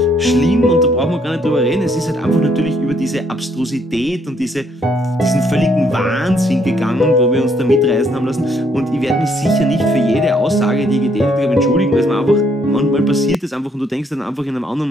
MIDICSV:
0, 0, Header, 1, 2, 480
1, 0, Start_track
1, 0, Key_signature, 4, "major"
1, 0, Tempo, 789474
1, 868, Tempo, 859599
1, 1344, Time_signature, 6, 3, 24, 8
1, 2308, Tempo, 817439
1, 2788, Tempo, 724638
1, 2789, Key_signature, 5, "major"
1, 4228, Tempo, 705053
1, 8550, End_track
2, 0, Start_track
2, 0, Title_t, "Nylon-string guitar"
2, 0, Program_c, 0, 24
2, 0, Note_on_c, 0, 40, 64
2, 0, Note_on_c, 0, 68, 87
2, 149, Note_on_c, 0, 59, 56
2, 361, Note_off_c, 0, 68, 0
2, 380, Note_off_c, 0, 59, 0
2, 382, Note_on_c, 0, 71, 76
2, 384, Note_on_c, 0, 64, 44
2, 388, Note_on_c, 0, 59, 45
2, 600, Note_off_c, 0, 64, 0
2, 601, Note_off_c, 0, 40, 0
2, 601, Note_off_c, 0, 59, 0
2, 613, Note_off_c, 0, 71, 0
2, 626, Note_on_c, 0, 47, 50
2, 626, Note_on_c, 0, 73, 65
2, 860, Note_off_c, 0, 73, 0
2, 874, Note_on_c, 0, 71, 73
2, 877, Note_on_c, 0, 57, 42
2, 1096, Note_off_c, 0, 71, 0
2, 1100, Note_off_c, 0, 57, 0
2, 1106, Note_on_c, 0, 57, 34
2, 1106, Note_on_c, 0, 63, 55
2, 1319, Note_on_c, 0, 52, 52
2, 1323, Note_off_c, 0, 57, 0
2, 1325, Note_off_c, 0, 47, 0
2, 1330, Note_on_c, 0, 56, 42
2, 1335, Note_off_c, 0, 63, 0
2, 1339, Note_on_c, 0, 59, 40
2, 1344, Note_on_c, 0, 64, 59
2, 2534, Note_off_c, 0, 64, 0
2, 2753, Note_off_c, 0, 52, 0
2, 2759, Note_off_c, 0, 56, 0
2, 2764, Note_off_c, 0, 59, 0
2, 2788, Note_on_c, 0, 78, 80
2, 2790, Note_on_c, 0, 47, 61
2, 3023, Note_off_c, 0, 78, 0
2, 3033, Note_on_c, 0, 54, 53
2, 3035, Note_on_c, 0, 76, 83
2, 3264, Note_off_c, 0, 76, 0
2, 3266, Note_off_c, 0, 54, 0
2, 3270, Note_on_c, 0, 75, 71
2, 3273, Note_on_c, 0, 54, 45
2, 3279, Note_on_c, 0, 63, 46
2, 3489, Note_off_c, 0, 54, 0
2, 3490, Note_off_c, 0, 63, 0
2, 3492, Note_off_c, 0, 47, 0
2, 3501, Note_off_c, 0, 75, 0
2, 3508, Note_on_c, 0, 73, 73
2, 3511, Note_on_c, 0, 46, 54
2, 3554, Note_off_c, 0, 73, 0
2, 3556, Note_on_c, 0, 71, 56
2, 3597, Note_off_c, 0, 71, 0
2, 3600, Note_on_c, 0, 73, 69
2, 3754, Note_on_c, 0, 54, 49
2, 3988, Note_off_c, 0, 54, 0
2, 3996, Note_on_c, 0, 54, 39
2, 4000, Note_on_c, 0, 64, 41
2, 4204, Note_off_c, 0, 73, 0
2, 4208, Note_off_c, 0, 46, 0
2, 4208, Note_off_c, 0, 54, 0
2, 4211, Note_off_c, 0, 64, 0
2, 4230, Note_on_c, 0, 71, 79
2, 4233, Note_on_c, 0, 47, 63
2, 4458, Note_off_c, 0, 71, 0
2, 4466, Note_on_c, 0, 70, 81
2, 4470, Note_on_c, 0, 59, 50
2, 4695, Note_off_c, 0, 70, 0
2, 4701, Note_on_c, 0, 68, 71
2, 4705, Note_on_c, 0, 63, 45
2, 4936, Note_off_c, 0, 68, 0
2, 4946, Note_on_c, 0, 51, 43
2, 4946, Note_on_c, 0, 66, 70
2, 5177, Note_off_c, 0, 63, 0
2, 5183, Note_off_c, 0, 59, 0
2, 5186, Note_on_c, 0, 63, 47
2, 5412, Note_off_c, 0, 51, 0
2, 5421, Note_on_c, 0, 51, 41
2, 5635, Note_off_c, 0, 66, 0
2, 5638, Note_off_c, 0, 47, 0
2, 5658, Note_on_c, 0, 78, 89
2, 5661, Note_off_c, 0, 51, 0
2, 5661, Note_on_c, 0, 49, 66
2, 5662, Note_off_c, 0, 63, 0
2, 5886, Note_off_c, 0, 78, 0
2, 5898, Note_on_c, 0, 56, 52
2, 5900, Note_on_c, 0, 76, 78
2, 6125, Note_off_c, 0, 76, 0
2, 6128, Note_off_c, 0, 56, 0
2, 6135, Note_on_c, 0, 56, 46
2, 6136, Note_on_c, 0, 76, 82
2, 6138, Note_on_c, 0, 64, 50
2, 6351, Note_off_c, 0, 56, 0
2, 6352, Note_off_c, 0, 49, 0
2, 6352, Note_off_c, 0, 64, 0
2, 6365, Note_off_c, 0, 76, 0
2, 6366, Note_on_c, 0, 48, 61
2, 6368, Note_on_c, 0, 75, 76
2, 6613, Note_on_c, 0, 56, 53
2, 6841, Note_off_c, 0, 56, 0
2, 6849, Note_on_c, 0, 56, 43
2, 6852, Note_on_c, 0, 66, 47
2, 7065, Note_off_c, 0, 75, 0
2, 7069, Note_off_c, 0, 56, 0
2, 7071, Note_off_c, 0, 48, 0
2, 7071, Note_off_c, 0, 66, 0
2, 7089, Note_on_c, 0, 49, 69
2, 7090, Note_on_c, 0, 73, 91
2, 7326, Note_off_c, 0, 73, 0
2, 7336, Note_on_c, 0, 61, 61
2, 7337, Note_on_c, 0, 71, 90
2, 7571, Note_off_c, 0, 71, 0
2, 7580, Note_on_c, 0, 64, 55
2, 7580, Note_on_c, 0, 70, 85
2, 7814, Note_off_c, 0, 70, 0
2, 7820, Note_on_c, 0, 68, 81
2, 7824, Note_on_c, 0, 56, 53
2, 8057, Note_off_c, 0, 61, 0
2, 8065, Note_on_c, 0, 61, 57
2, 8292, Note_off_c, 0, 56, 0
2, 8300, Note_on_c, 0, 56, 51
2, 8307, Note_off_c, 0, 64, 0
2, 8519, Note_off_c, 0, 49, 0
2, 8520, Note_off_c, 0, 68, 0
2, 8546, Note_off_c, 0, 56, 0
2, 8548, Note_off_c, 0, 61, 0
2, 8550, End_track
0, 0, End_of_file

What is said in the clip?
schlimm und da brauchen wir gar nicht drüber reden. Es ist halt einfach natürlich über diese Abstrusität und diese diesen völligen Wahnsinn gegangen, wo wir uns da mitreisen haben lassen. Und ich werde mich sicher nicht für jede Aussage, die ich getätigt habe, entschuldigen, weil es mir einfach, manchmal passiert das einfach und du denkst dann einfach in einem anderen